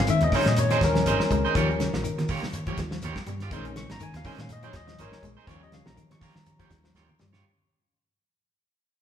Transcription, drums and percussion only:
0.07 closed hi-hat medium
0.07 high conga soft
0.07 claves medium
0.07 shekere medium
0.21 closed hi-hat soft
0.21 high conga loud
0.21 shekere soft
0.32 kick medium
0.32 snare soft
0.32 open hi-hat medium
0.32 low conga medium
0.32 claves medium
0.32 shekere medium
0.46 snare medium
0.46 closed hi-hat soft
0.46 high conga medium
0.56 closed hi-hat medium
0.56 high conga soft
0.56 shekere loud
0.70 snare soft
0.70 closed hi-hat soft
0.70 claves medium
0.70 shekere soft
0.81 kick medium
0.81 snare medium
0.81 closed hi-hat medium
0.81 high conga loud
0.81 shekere medium
0.95 snare medium
0.95 closed hi-hat soft
0.95 shekere soft
1.06 closed hi-hat medium
1.06 high conga medium
1.06 shekere medium
1.20 snare medium
1.20 claves medium
1.20 shekere soft
1.31 kick medium
1.31 closed hi-hat soft
1.31 low conga medium
1.31 shekere medium
1.45 shekere soft
1.55 kick loud
1.55 closed hi-hat medium
1.55 high conga soft
1.55 claves medium
1.55 shekere medium
1.70 shekere soft
1.80 snare medium
1.80 closed hi-hat medium
1.80 shekere medium
1.94 snare medium
1.94 high conga loud
1.94 shekere soft
2.04 closed hi-hat medium
2.04 high conga soft
2.04 claves medium
2.04 shekere loud
2.18 snare soft
2.18 closed hi-hat soft
2.18 high conga medium
2.18 shekere soft
2.28 kick medium
2.28 open hi-hat medium
2.28 low conga medium
2.28 claves medium
2.28 shekere medium
2.42 snare medium
2.42 high conga medium
2.42 shekere soft
2.53 closed hi-hat medium
2.53 high conga soft
2.53 shekere loud
2.67 kick medium
2.67 closed hi-hat soft
2.67 claves medium
2.67 shekere soft
2.77 kick medium
2.77 snare medium
2.77 closed hi-hat medium
2.77 high conga loud
2.77 shekere medium
2.91 snare medium
2.91 shekere soft
3.02 snare soft
3.02 closed hi-hat medium
3.02 high conga medium
3.02 shekere loud
3.16 kick medium
3.16 snare medium
3.16 claves medium
3.16 shekere soft
3.27 closed hi-hat medium
3.27 low conga medium
3.27 shekere medium
3.40 snare soft
3.40 closed hi-hat soft
3.40 shekere soft
3.51 kick loud
3.51 closed hi-hat medium
3.51 claves medium
3.51 shekere medium
3.65 closed hi-hat soft
3.65 shekere soft
3.76 snare medium
3.76 closed hi-hat medium
3.76 shekere medium
3.90 snare medium
3.90 closed hi-hat soft
3.90 high conga medium
3.90 shekere soft
3.99 closed hi-hat medium
3.99 high conga soft
3.99 claves medium
3.99 shekere loud
4.13 snare soft
4.13 closed hi-hat soft
4.13 high conga medium
4.13 shekere soft
4.24 kick medium
4.24 open hi-hat medium
4.24 low conga medium
4.24 claves medium
4.24 shekere medium
4.38 snare medium
4.38 closed hi-hat soft
4.38 high conga medium
4.38 shekere soft
4.49 closed hi-hat medium
4.49 high conga soft
4.49 shekere loud
4.63 closed hi-hat soft
4.63 claves medium
4.63 shekere soft
4.73 kick medium
4.73 snare medium
4.73 closed hi-hat medium
4.73 high conga loud
4.73 shekere medium
4.88 snare medium
4.88 closed hi-hat soft
4.88 shekere soft
4.99 closed hi-hat medium
4.99 high conga medium
4.99 shekere loud
5.12 snare medium
5.12 high conga medium
5.12 claves medium
5.12 shekere soft
5.23 kick medium
5.23 closed hi-hat medium
5.23 low conga medium
5.23 shekere medium
5.40 shekere soft
5.47 kick loud
5.47 snare soft
5.47 closed hi-hat medium
5.47 high conga soft
5.47 claves medium
5.47 shekere medium
5.63 shekere soft
5.72 snare medium
5.72 closed hi-hat medium
5.72 shekere medium
5.86 snare medium
5.86 high conga loud
5.97 closed hi-hat medium
5.97 claves medium
5.97 shekere medium
6.10 snare soft
6.10 closed hi-hat soft
6.10 high conga medium
6.10 shekere soft
6.21 kick medium
6.21 snare soft
6.21 open hi-hat medium
6.21 low conga medium
6.21 claves medium
6.21 shekere medium
6.36 snare medium
6.36 shekere soft
6.46 closed hi-hat medium
6.46 high conga soft
6.46 shekere loud
6.60 kick medium
6.60 snare soft
6.60 closed hi-hat soft
6.60 claves medium
6.60 shekere soft
6.70 kick medium
6.70 snare medium
6.70 closed hi-hat medium
6.70 high conga loud
6.70 shekere medium
6.84 snare medium
6.84 shekere soft
6.95 snare medium
6.95 high conga medium
6.95 shekere loud
7.08 high conga medium
7.08 claves medium
7.08 shekere soft
7.19 snare medium
7.19 high conga medium
7.19 shekere medium
7.33 snare medium
7.33 low conga medium
7.33 shekere soft

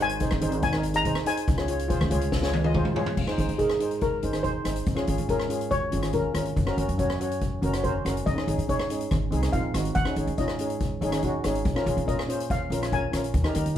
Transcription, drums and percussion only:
0.09 closed hi-hat medium
0.20 kick loud
0.20 closed hi-hat medium
0.31 cross-stick medium
0.41 closed hi-hat medium
0.52 closed hi-hat medium
0.62 kick loud
0.62 closed hi-hat medium
0.73 cross-stick medium
0.83 closed hi-hat medium
0.94 closed hi-hat medium
1.05 kick medium
1.05 closed hi-hat medium
1.15 cross-stick medium
1.26 closed hi-hat medium
1.37 closed hi-hat medium
1.48 kick loud
1.48 closed hi-hat medium
1.58 cross-stick medium
1.68 closed hi-hat medium
1.79 closed hi-hat medium
1.90 kick loud
1.90 closed hi-hat medium
2.01 cross-stick medium
2.11 closed hi-hat loud
2.21 closed hi-hat medium
2.32 kick loud
2.32 snare medium
2.43 snare medium
2.54 high tom medium
2.64 high tom medium
2.74 kick medium
2.74 mid tom medium
2.85 mid tom medium
2.96 floor tom loud
3.06 floor tom loud
3.17 kick loud
3.17 crash medium
3.27 cross-stick medium
3.38 closed hi-hat medium
3.49 closed hi-hat medium
3.59 kick medium
3.59 closed hi-hat medium
3.70 cross-stick medium
3.80 closed hi-hat medium
3.91 closed hi-hat medium
4.01 kick loud
4.01 closed hi-hat medium
4.23 closed hi-hat medium
4.33 cross-stick medium
4.33 closed hi-hat medium
4.44 kick medium
4.44 closed hi-hat medium
4.65 cross-stick medium
4.65 closed hi-hat medium
4.76 closed hi-hat medium
4.86 kick loud
4.86 closed hi-hat medium
4.97 cross-stick medium
5.07 closed hi-hat medium
5.18 closed hi-hat medium
5.29 kick medium
5.29 closed hi-hat medium
5.40 cross-stick medium
5.50 closed hi-hat medium
5.61 closed hi-hat medium
5.71 kick medium
5.71 closed hi-hat medium
5.92 closed hi-hat medium
6.03 cross-stick medium
6.03 closed hi-hat medium
6.13 kick medium
6.13 closed hi-hat medium
6.35 cross-stick medium
6.35 closed hi-hat medium
6.45 closed hi-hat medium
6.57 kick loud
6.57 closed hi-hat medium
6.67 cross-stick medium
6.78 closed hi-hat medium
6.89 closed hi-hat medium
6.99 kick medium
6.99 closed hi-hat medium
7.10 cross-stick medium
7.21 closed hi-hat medium
7.31 closed hi-hat medium
7.41 kick loud
7.41 closed hi-hat medium
7.63 closed hi-hat medium
7.74 cross-stick medium
7.74 closed hi-hat medium
7.84 kick medium
7.84 closed hi-hat medium
8.06 cross-stick medium
8.06 closed hi-hat medium
8.17 closed hi-hat medium
8.27 kick loud
8.27 closed hi-hat medium
8.38 cross-stick medium
8.48 closed hi-hat medium
8.59 closed hi-hat medium
8.69 kick medium
8.69 closed hi-hat medium
8.79 cross-stick medium
8.90 closed hi-hat medium
9.01 closed hi-hat medium
9.11 kick loud
9.11 cross-stick medium
9.11 closed hi-hat medium
9.32 closed hi-hat medium
9.43 cross-stick medium
9.43 closed hi-hat medium
9.53 kick medium
9.53 closed hi-hat medium
9.74 cross-stick medium
9.74 closed hi-hat medium
9.85 closed hi-hat medium
9.95 kick loud
9.95 closed hi-hat medium
10.05 cross-stick medium
10.16 closed hi-hat medium
10.27 closed hi-hat medium
10.38 kick medium
10.38 closed hi-hat medium
10.48 cross-stick medium
10.59 closed hi-hat medium
10.70 closed hi-hat medium
10.80 kick loud
10.80 closed hi-hat medium
11.02 closed hi-hat medium
11.12 cross-stick medium
11.12 closed hi-hat medium
11.23 kick medium
11.23 closed hi-hat medium
11.44 cross-stick medium
11.44 closed hi-hat medium
11.55 closed hi-hat medium
11.65 kick loud
11.65 closed hi-hat medium
11.76 cross-stick medium
11.87 closed hi-hat medium
11.98 closed hi-hat medium
12.08 kick medium
12.08 closed hi-hat medium
12.19 cross-stick medium
12.30 closed hi-hat medium
12.40 closed hi-hat medium
12.50 kick loud
12.50 closed hi-hat medium
12.72 closed hi-hat medium
12.83 cross-stick medium
12.83 closed hi-hat medium
12.92 kick medium
12.92 closed hi-hat medium
13.13 cross-stick medium
13.13 closed hi-hat medium
13.24 closed hi-hat medium
13.34 kick loud
13.34 closed hi-hat medium
13.44 cross-stick medium
13.55 closed hi-hat medium
13.66 closed hi-hat medium

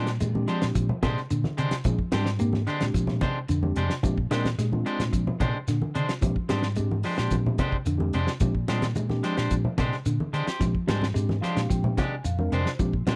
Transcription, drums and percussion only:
0.07 snare medium
0.07 closed hi-hat soft
0.20 closed hi-hat medium
0.20 high conga medium
0.20 shekere medium
0.35 high conga medium
0.48 closed hi-hat soft
0.48 shekere soft
0.62 snare medium
0.62 closed hi-hat soft
0.75 kick medium
0.75 closed hi-hat medium
0.75 shekere medium
0.89 low conga medium
1.03 kick medium
1.03 snare soft
1.03 closed hi-hat soft
1.03 high conga medium
1.03 shekere soft
1.17 snare soft
1.30 closed hi-hat medium
1.30 shekere medium
1.44 snare soft
1.44 high conga medium
1.58 closed hi-hat medium
1.58 shekere soft
1.71 snare medium
1.71 closed hi-hat medium
1.84 kick medium
1.84 closed hi-hat medium
1.84 low conga medium
1.84 shekere medium
1.99 kick medium
2.12 snare medium
2.12 closed hi-hat soft
2.12 high conga medium
2.12 shekere soft
2.26 snare medium
2.39 closed hi-hat medium
2.39 shekere medium
2.53 snare soft
2.53 high conga medium
2.67 closed hi-hat soft
2.67 shekere soft
2.81 snare medium
2.81 closed hi-hat soft
2.94 kick medium
2.94 closed hi-hat medium
2.94 shekere medium
3.07 snare soft
3.07 low conga medium
3.21 kick medium
3.21 closed hi-hat soft
3.21 high conga medium
3.21 shekere soft
3.48 closed hi-hat medium
3.48 shekere medium
3.63 high conga medium
3.76 closed hi-hat soft
3.76 shekere soft
3.90 snare medium
4.03 kick medium
4.03 closed hi-hat medium
4.03 low conga medium
4.03 shekere medium
4.18 kick medium
4.31 snare medium
4.31 closed hi-hat medium
4.31 high conga medium
4.31 shekere soft
4.45 snare medium
4.45 closed hi-hat soft
4.45 high conga medium
4.59 snare soft
4.59 closed hi-hat medium
4.59 shekere medium
4.73 high conga medium
4.86 closed hi-hat soft
4.86 shekere soft
5.00 snare medium
5.00 closed hi-hat medium
5.00 low conga medium
5.13 kick medium
5.13 closed hi-hat medium
5.13 shekere medium
5.27 low conga medium
5.40 kick medium
5.40 closed hi-hat medium
5.40 high conga medium
5.40 shekere soft
5.68 snare soft
5.68 closed hi-hat medium
5.68 shekere medium
5.82 high conga medium
5.95 closed hi-hat medium
5.95 shekere soft
6.09 snare medium
6.09 closed hi-hat soft
6.22 kick medium
6.22 closed hi-hat medium
6.22 low conga medium
6.22 shekere medium
6.36 kick medium
6.49 snare medium
6.49 closed hi-hat medium
6.49 high conga medium
6.49 shekere soft
6.62 snare medium
6.76 closed hi-hat medium
6.76 shekere medium
6.91 high conga medium
7.03 open hi-hat medium
7.03 shekere soft
7.18 snare medium
7.18 closed hi-hat soft
7.30 kick medium
7.30 closed hi-hat medium
7.30 high conga medium
7.30 shekere medium
7.46 low conga medium
7.58 kick medium
7.58 closed hi-hat soft
7.58 high conga medium
7.58 shekere soft
7.72 kick medium
7.86 closed hi-hat medium
7.86 shekere medium
8.00 high conga medium
8.13 closed hi-hat medium
8.13 shekere soft
8.27 snare medium
8.40 kick medium
8.40 closed hi-hat medium
8.40 low conga medium
8.40 shekere medium
8.55 kick medium
8.68 snare medium
8.68 closed hi-hat medium
8.68 high conga medium
8.68 shekere soft
8.82 snare medium
8.82 closed hi-hat soft
8.82 high conga medium
8.95 closed hi-hat medium
8.95 high conga medium
8.95 shekere medium
9.10 snare soft
9.10 high conga medium
9.24 snare soft
9.24 closed hi-hat medium
9.24 shekere soft
9.37 snare medium
9.37 closed hi-hat soft
9.51 kick medium
9.51 closed hi-hat medium
9.51 shekere medium
9.65 low conga medium
9.78 kick medium
9.78 snare soft
9.78 closed hi-hat medium
9.78 high conga medium
9.78 shekere soft
9.92 snare soft
10.06 closed hi-hat medium
10.06 shekere medium
10.20 high conga medium
10.34 closed hi-hat medium
10.34 shekere soft
10.47 snare medium
10.47 closed hi-hat soft
10.61 kick medium
10.61 snare soft
10.61 closed hi-hat medium
10.61 low conga medium
10.61 shekere medium
10.75 kick medium
10.88 snare medium
10.88 closed hi-hat medium
10.88 high conga medium
10.88 shekere soft
11.02 snare medium
11.02 high conga medium
11.16 closed hi-hat medium
11.16 shekere medium
11.29 snare soft
11.29 high conga medium
11.44 snare soft
11.44 closed hi-hat medium
11.44 shekere soft
11.57 snare medium
11.57 closed hi-hat medium
11.70 kick medium
11.70 closed hi-hat medium
11.70 shekere medium
11.84 low conga medium
11.97 kick medium
11.97 snare soft
11.97 closed hi-hat soft
11.97 high conga medium
11.97 shekere soft
12.25 closed hi-hat medium
12.25 shekere medium
12.39 high conga medium
12.52 closed hi-hat medium
12.52 shekere soft
12.66 snare medium
12.79 kick medium
12.79 closed hi-hat medium
12.79 low conga medium
12.79 shekere medium
12.93 kick medium
13.07 snare medium
13.07 closed hi-hat soft
13.07 high conga medium
13.07 shekere soft

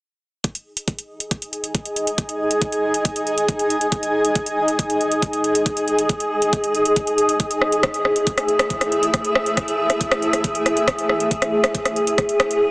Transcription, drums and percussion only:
0.44 kick loud
0.44 closed hi-hat medium
0.55 closed hi-hat medium
0.77 closed hi-hat medium
0.88 kick loud
0.88 closed hi-hat medium
0.99 closed hi-hat medium
1.20 closed hi-hat medium
1.31 kick loud
1.31 closed hi-hat medium
1.42 closed hi-hat medium
1.53 closed hi-hat soft
1.64 closed hi-hat medium
1.75 kick loud
1.75 closed hi-hat medium
1.85 closed hi-hat medium
1.96 closed hi-hat medium
2.07 closed hi-hat medium
2.18 kick loud
2.18 closed hi-hat medium
2.29 closed hi-hat medium
2.51 closed hi-hat medium
2.62 kick loud
2.62 closed hi-hat medium
2.72 closed hi-hat medium
2.94 closed hi-hat medium
3.05 kick loud
3.05 closed hi-hat medium
3.16 closed hi-hat medium
3.27 closed hi-hat soft
3.38 closed hi-hat medium
3.48 kick loud
3.48 closed hi-hat medium
3.59 closed hi-hat soft
3.70 closed hi-hat soft
3.81 closed hi-hat medium
3.92 kick loud
3.92 closed hi-hat medium
4.03 closed hi-hat medium
4.25 closed hi-hat soft
4.35 kick loud
4.35 closed hi-hat medium
4.46 closed hi-hat medium
4.68 closed hi-hat soft
4.79 kick loud
4.79 closed hi-hat medium
4.90 closed hi-hat soft
5.01 closed hi-hat soft
5.12 closed hi-hat medium
5.22 kick loud
5.22 closed hi-hat medium
5.33 closed hi-hat soft
5.44 closed hi-hat medium
5.55 closed hi-hat medium
5.66 kick loud
5.66 closed hi-hat medium
5.77 closed hi-hat soft
5.88 closed hi-hat soft
5.99 closed hi-hat soft
6.09 kick loud
6.09 closed hi-hat medium
6.20 closed hi-hat soft
6.42 closed hi-hat soft
6.53 kick loud
6.53 closed hi-hat medium
6.64 closed hi-hat soft
6.75 closed hi-hat soft
6.85 closed hi-hat medium
6.96 kick loud
6.96 closed hi-hat medium
7.07 closed hi-hat soft
7.18 closed hi-hat soft
7.29 closed hi-hat medium
7.40 kick loud
7.40 closed hi-hat medium
7.51 closed hi-hat soft
7.62 cross-stick soft
7.72 closed hi-hat soft
7.83 kick loud
7.83 cross-stick medium
7.83 closed hi-hat medium
7.94 closed hi-hat soft
8.05 cross-stick soft
8.16 closed hi-hat soft
8.27 kick loud
8.27 closed hi-hat medium
8.38 cross-stick soft
8.38 closed hi-hat soft
8.48 closed hi-hat soft
8.59 cross-stick medium
8.59 closed hi-hat soft
8.70 kick loud
8.70 closed hi-hat medium
8.81 cross-stick soft
8.81 closed hi-hat soft
8.92 closed hi-hat soft
9.03 closed hi-hat medium
9.14 kick loud
9.14 cross-stick soft
9.14 closed hi-hat medium
9.25 closed hi-hat medium
9.35 cross-stick medium
9.46 closed hi-hat soft
9.57 kick loud
9.57 cross-stick soft
9.57 closed hi-hat medium
9.68 closed hi-hat medium
9.90 cross-stick soft
9.90 closed hi-hat medium
10.01 kick loud
10.01 closed hi-hat medium
10.12 cross-stick medium
10.12 closed hi-hat soft
10.22 closed hi-hat soft
10.33 cross-stick soft
10.33 closed hi-hat medium
10.44 kick loud
10.44 closed hi-hat medium
10.55 closed hi-hat medium
10.66 cross-stick soft
10.66 closed hi-hat medium
10.77 closed hi-hat medium
10.88 kick loud
10.88 cross-stick medium
10.88 closed hi-hat medium
10.99 closed hi-hat medium
11.09 cross-stick soft
11.20 closed hi-hat medium
11.31 kick loud
11.31 closed hi-hat medium
11.42 cross-stick soft
11.42 closed hi-hat medium
11.64 cross-stick medium
11.64 closed hi-hat medium
11.75 kick loud
11.75 closed hi-hat medium
11.85 cross-stick soft
11.85 closed hi-hat medium
11.96 closed hi-hat soft
12.07 closed hi-hat medium
12.18 kick loud
12.18 cross-stick soft
12.18 closed hi-hat medium
12.29 closed hi-hat medium
12.40 cross-stick medium
12.40 closed hi-hat medium
12.51 closed hi-hat medium

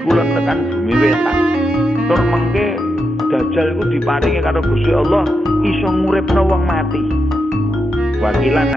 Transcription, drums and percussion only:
0.10 frame drum medium
1.13 frame drum soft
1.75 frame drum soft
2.16 frame drum medium
3.20 frame drum soft
3.82 frame drum soft
4.23 frame drum medium
5.27 frame drum soft
5.89 frame drum soft
6.29 frame drum medium
6.50 frame drum soft
7.32 frame drum soft
8.34 frame drum medium

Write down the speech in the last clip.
kulon tekan bumi wetan. Tur mengke dajjal iku diparingi karo Gusti Allah iso nguripno wong mati. Wakilan